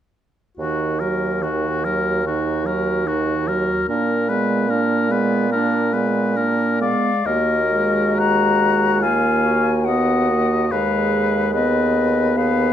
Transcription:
0.57 bassoon D#2, french horn D#3, clarinet D#4, oboe F#4
1.00 french horn F#3, clarinet F#4, oboe A#4
1.42 french horn D#3, clarinet D#4, oboe F#4
1.85 french horn F#3, clarinet F#4, oboe A#4
2.25 french horn D#3, clarinet D#4, oboe F#4
2.66 french horn F#3, clarinet F#4, oboe A#4
3.06 french horn D#3, clarinet D#4, oboe F#4
3.48 french horn F#3, clarinet F#4, oboe A#4
3.88 bassoon A#2, french horn A#3, clarinet D4, oboe A#4
4.29 french horn G#3, clarinet B3, oboe B4
4.68 french horn A#3, clarinet D4, oboe A#4
5.09 french horn G#3, clarinet B3, oboe B4
5.51 french horn A#3, clarinet D4, oboe A#4
5.93 french horn G#3, clarinet B3, oboe B4
6.36 french horn A#3, clarinet D4, oboe A#4
6.80 french horn G#3, clarinet B3, oboe D5, flute F5
7.25 bassoon D#2, french horn A#3, clarinet F#4, oboe A#4, flute D#5
7.73 french horn G#3
8.18 oboe F#5, flute A#5
9.01 french horn A#3, clarinet F4, oboe F5, flute G#5
9.46 clarinet F#4
9.85 french horn B3, oboe D#5, flute F#5
10.30 french horn A#3
10.70 bassoon D#2, french horn G#3, clarinet G#4, oboe B4, flute F5
11.54 french horn B3, oboe B4, flute D#5
12.37 clarinet G#4, oboe B4, flute F5

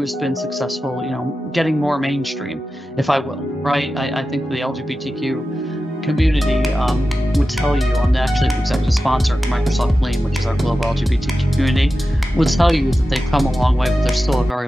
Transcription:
Already playing: ambient pad F#3 B3 G#4
0.14 digital synth lead F#5
0.37 digital synth lead D#5
0.60 ambient pad F#4
0.83 digital synth lead F#5
2.45 ambient pad F#2 D#3 C#4 G#4
4.32 ambient pad E3 G#3 D#4 F#4
6.18 detuned saw bass G#1, ambient pad B2 G#3 F#4, kick
6.41 digital synth lead D#5, closed hi-hat
6.65 finger snap
6.88 closed hi-hat, low bongo
7.11 finger snap
7.34 kick, closed hi-hat
7.57 digital synth lead F#5, finger snap
7.81 digital synth lead D#5, closed hi-hat
7.95 closed hi-hat
8.04 ambient pad G#4, kick
8.27 digital synth lead F#5, closed hi-hat
8.42 kick
8.50 finger snap
8.74 closed hi-hat, low bongo
8.88 kick
8.97 finger snap
9.20 kick, closed hi-hat
9.43 finger snap
9.66 closed hi-hat, low bongo
9.81 closed hi-hat
9.90 detuned saw bass F#1, ambient pad C#3 D#4, kick
10.13 closed hi-hat
10.36 finger snap
10.59 closed hi-hat, low bongo
10.83 finger snap
11.06 kick, closed hi-hat
11.29 finger snap
11.53 closed hi-hat
11.67 closed hi-hat
11.76 detuned saw bass E1, ambient pad D#3 F#4, kick
11.91 closed hi-hat
12.00 closed hi-hat
12.13 kick
12.23 finger snap
12.46 closed hi-hat, low bongo
12.60 kick
12.70 finger snap
12.92 kick, closed hi-hat
13.16 finger snap
13.39 closed hi-hat, low bongo
13.54 closed hi-hat
13.62 detuned saw bass G#1, ambient pad B2 F#4, kick
13.85 digital synth lead D#5, closed hi-hat, cabasa
14.09 finger snap
14.32 closed hi-hat, low bongo, cabasa

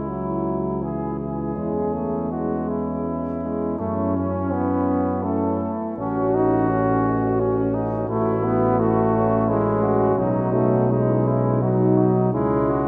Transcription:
Already playing: tuba C#2, french horn section E4, euphonium E4, cornet E4
0.08 trombone F#3
0.82 trombone E3, french horn section E4, euphonium E4, cornet G#4
1.19 cornet G#4
1.56 tuba E2, trombone G#3, euphonium C#4, french horn section E4
1.94 trombone A3
2.31 trombone G#3, euphonium C#4, french horn section E4, cornet F#4
2.69 cornet E4
3.42 trombone G#3
3.78 tuba F#2, trombone A3, cornet C#4, euphonium C#4, french horn section E4
4.17 trombone C#4
4.53 trombone B3
5.24 trombone A3, euphonium C#4, french horn section E4, cornet A4
5.97 tuba A1, euphonium C#4, trombone C#4, cornet F#4, french horn section F#4
6.35 trombone D#4
6.69 euphonium C#4, trombone C#4, french horn section F#4
7.40 cornet C#4
7.75 cornet D#4
8.07 tuba A1, trombone A3, euphonium E4, cornet E4, french horn section F#4
8.45 trombone B3
8.79 trombone A3, french horn section E4, euphonium F#4, cornet F#4
9.14 euphonium C#4
9.48 trombone G#3, cornet E4, french horn section E4
9.82 cornet F#4, french horn section F#4
10.16 tuba B1, trombone F#3, cornet D#4, french horn section F#4
10.53 trombone A3
10.89 trombone G#3, cornet D#4, french horn section E4
11.28 cornet E4
11.61 trombone F#3, french horn section D#4, euphonium D#4, cornet F#4
11.98 cornet D#4
12.33 tuba C#2, trombone G#3, euphonium C#4, cornet E4, french horn section E4
12.70 cornet F#4

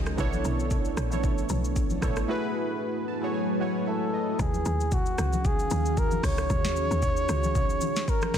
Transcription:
Already playing: log drum bass C#2, ambient pad D#3 F#3 C#4 A#4 F5, synth keys G#3 D#4 F4 F#4 G#4 A#4 C#5 D#5 F5 G#5 A#5
0.06 cross-stick, shaker
0.17 log drum bass B1, ambient pad A3 B3 D4, synth keys B3 D4 E4 A4 C#5, kick, shaker
0.33 high conga, shaker
0.45 log drum bass B1, shaker
0.60 shaker
0.71 kick, low conga, shaker
0.85 shaker
0.97 log drum bass A#1, cross-stick, shaker
1.11 synth keys B3 D4 E4 A4 C#5, high conga, shaker
1.23 kick, low conga, shaker
1.38 shaker
1.49 log drum bass B1, high conga, shaker
1.65 shaker
1.76 kick, shaker
1.90 high conga, shaker
2.01 log drum bass A1, synth keys B3 D4 E4 A4 C#5, kick, cross-stick, low conga, shaker
2.16 cross-stick, shaker
2.28 ambient pad F#3 A3 E4 B4 G#5, synth keys A3 E4 F#4 G#4 B4
3.08 synth keys A5
3.21 synth keys A3 E4 F#4 G#4 C#5
3.34 synth keys G#5
3.59 synth keys G#3 E4 F#4 C#5 F#5 G#5
3.66 synth keys A3
3.87 muted trumpet A4, synth keys E5
4.14 synth keys D#5
4.39 log drum bass D#2, ambient pad D#3 C#4 F#4 G#4 F5, muted trumpet G#4, kick, low conga, shaker
4.54 high conga, shaker
4.65 log drum bass D#2, shaker
4.80 shaker
4.92 muted trumpet F#4, kick, low conga, shaker
5.06 shaker
5.18 log drum bass C#2, cross-stick, shaker
5.33 high conga, shaker
5.44 muted trumpet G#4, kick, low conga, shaker
5.59 shaker
5.71 log drum bass D#2, high conga, shaker
5.86 shaker
5.97 muted trumpet A#4, kick, shaker
6.11 high conga, shaker
6.23 log drum bass C#2, muted trumpet C#5, kick, cross-stick, open hi-hat, low conga, shaker
6.38 cross-stick, shaker
6.50 log drum bass D#2, kick, low conga, shaker
6.64 snare, high conga, shaker
6.76 shaker
6.91 log drum bass D#2, shaker
7.02 kick, low conga, shaker
7.17 shaker
7.29 log drum bass C#2, cross-stick, shaker
7.44 high conga, shaker
7.55 kick, low conga, shaker
7.70 shaker
7.81 high conga, shaker
7.96 snare, shaker
8.08 muted trumpet A#4, kick, shaker
8.22 cross-stick, high conga, shaker
8.34 log drum bass C#2, kick, cross-stick, snare, open hi-hat, low conga, shaker

